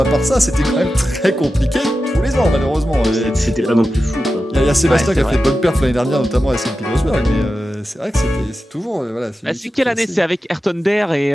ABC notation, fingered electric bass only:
X:1
M:4/4
L:1/16
Q:"Swing 16ths" 1/4=100
K:Bdor
V:1 name="Fingered electric bass" clef=bass
B,,,2 z4 B,,, z3 A,,, z3 B,,, ^D,, | E,,2 z4 E,, z3 D,, z3 D,, C,, | D,,2 z4 D,, z3 C,, z3 D,, ^A,,, | B,,, z4 z B,,,2 z8 |]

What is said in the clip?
à part ça, c'était quand même très compliqué tous les ans malheureusement. C'est- C'était pas non plus fou, quoi. Il y, a- il y a Sébastien Ouais, qui a c'est fait de bonnes perfs l'année dernière, notamment à Saint Petersburg, mais euh, c'est vrai que c'était c'est toujours euh, voilà. Bah, C'est quelle année C'est avec Ayrton Dare et.